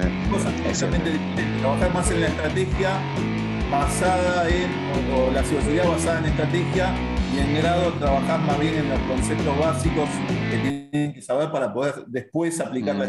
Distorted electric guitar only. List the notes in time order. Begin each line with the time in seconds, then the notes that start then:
0.03 F#2 C#3 F#3
0.26 A2 E3 A3
0.48 E3 B3 E4
0.71 F#2 C#3
0.92 F#2 C#3 F#3
1.37 A2 E3 A3
1.83 F#2 C#3 F#3
2.05 A2 E3 A3
2.28 E3 B3 E4
2.51 F#2 C#3
2.73 F#2 C#3 F#3
3.18 A2 E3 A3
3.62 F#2 C#3 F#3
3.84 A2 E3 A3
4.07 E3 B3 E4
4.28 F#2 C#3
4.49 F#2 C#3 F#3
4.95 B2 F#3 B3
5.40 F#2 C#3 F#3
5.63 A2 E3 A3
5.85 E3 B3 E4
6.08 F#2 C#3
6.29 F#2 C#3 F#3
6.73 B2 F#3 B3
7.18 F#2 C#3 F#3
7.41 A2 E3 A3
7.63 E3 B3 E4
7.85 F#2 C#3
8.05 F#2 C#3 F#3
8.52 A2 E3 A3
8.96 F#2 C#3 F#3
9.19 A2 E3 A3
9.41 E3 B3 E4
9.65 F#2 C#3
9.85 F#2 C#3 F#3
10.31 A2 E3 A3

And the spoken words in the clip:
¿eh? Cosas completamente diferentes. Trabajar más en la estrategia basada en, o, la ciberseguridad basada en estrategia, y en grado trabajás más bien en los conceptos básicos mm. que tienen que saber para poder después aplicar la mm.